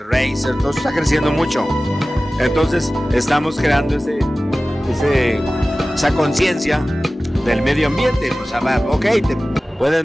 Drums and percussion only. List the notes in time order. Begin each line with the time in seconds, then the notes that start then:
0.13 kick, closed hi-hat
0.44 closed hi-hat
0.60 kick, closed hi-hat
0.76 cross-stick, closed hi-hat
1.06 kick, closed hi-hat
1.22 closed hi-hat
1.37 closed hi-hat
1.54 cross-stick, closed hi-hat
1.69 closed hi-hat
1.84 closed hi-hat
2.01 cross-stick, closed hi-hat
2.17 kick
2.32 open hi-hat
2.47 closed hi-hat
2.63 kick, closed hi-hat
2.94 closed hi-hat
3.10 kick, closed hi-hat
3.27 cross-stick, closed hi-hat
3.43 cross-stick, closed hi-hat
3.58 closed hi-hat
3.74 kick, closed hi-hat
3.89 kick, closed hi-hat
4.21 kick, closed hi-hat
4.36 closed hi-hat
4.53 cross-stick, closed hi-hat
4.69 closed hi-hat
4.83 open hi-hat
4.99 closed hi-hat
5.15 kick, closed hi-hat
5.46 closed hi-hat
5.62 kick, closed hi-hat
5.79 cross-stick, closed hi-hat
6.09 kick, closed hi-hat
6.25 closed hi-hat
6.40 closed hi-hat
6.72 closed hi-hat
6.87 closed hi-hat
7.04 cross-stick, closed hi-hat
7.20 closed hi-hat
7.35 kick, open hi-hat
7.51 closed hi-hat
7.66 closed hi-hat
7.82 closed hi-hat
7.97 closed hi-hat
8.14 kick, closed hi-hat
8.30 cross-stick, closed hi-hat
8.46 cross-stick, closed hi-hat
8.61 closed hi-hat
8.77 kick, closed hi-hat
8.92 kick, closed hi-hat
9.08 cross-stick, closed hi-hat
9.24 kick, closed hi-hat
9.39 closed hi-hat
9.56 closed hi-hat